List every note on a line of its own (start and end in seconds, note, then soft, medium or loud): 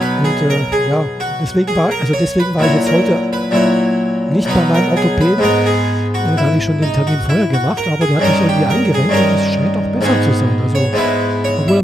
0.00 2.55 B2 soft
0.00 2.56 F#3 soft
0.00 2.56 B3 soft
0.00 2.57 D#4 soft
0.00 0.25 B4 medium
0.24 0.48 G#4 medium
0.50 0.73 A#4 medium
0.72 1.20 G#4 medium
1.20 1.67 F#4 medium
1.68 1.91 G#4 medium
1.91 2.14 A#4 medium
2.13 2.37 C#5 medium
2.40 2.62 B4 medium
2.59 3.50 A#2 medium
2.59 3.51 F#3 soft
2.59 3.52 E4 soft
2.63 2.86 C#5 medium
2.87 3.26 A#4 medium
3.33 3.56 B4 medium
3.51 4.44 A#2 soft
3.51 4.44 F#3 soft
3.51 4.45 E4 soft
3.56 4.49 C#5 medium
4.45 5.38 B2 soft
4.45 5.38 F#3 soft
4.45 5.39 B3 soft
4.45 5.40 D#4 soft
4.50 4.73 B4 medium
4.74 4.97 A#4 medium
4.97 5.20 G#4 medium
5.21 5.43 B4 medium
5.38 8.15 G#2 soft
5.38 8.16 G#3 soft
5.38 8.17 B3 soft
5.38 6.81 D#4 soft
5.44 5.66 A#4 medium
5.66 6.05 G#4 medium
6.14 6.36 F#4 medium
6.37 6.82 E4 medium
6.82 7.05 D#4 medium
7.07 7.29 F#4 medium
7.29 7.52 E4 medium
7.54 7.76 F#4 medium
7.77 7.99 A#4 medium
8.01 8.23 G#4 medium
8.19 9.08 G2 medium
8.19 9.09 D#3 soft
8.19 9.10 C#4 soft
8.24 9.11 D#4 soft
8.24 8.46 A#4 loud
8.49 8.70 G4 medium
8.70 8.92 A#4 medium
8.94 9.15 G#4 medium
9.09 9.99 G2 medium
9.09 10.00 D#3 soft
9.09 10.01 C#4 soft
9.09 10.01 D#4 soft
9.14 10.74 A#4 medium
10.01 10.92 G#2 medium
10.01 10.93 D#3 soft
10.01 10.94 B3 soft
10.01 10.94 G#4 soft
10.75 10.97 C#5 medium
10.93 11.81 G#2 medium
10.93 11.81 G#3 medium
10.93 11.81 B3 soft
10.93 11.81 E4 soft
10.98 11.37 B4 loud
11.44 11.67 C#5 loud
11.68 11.81 E5 loud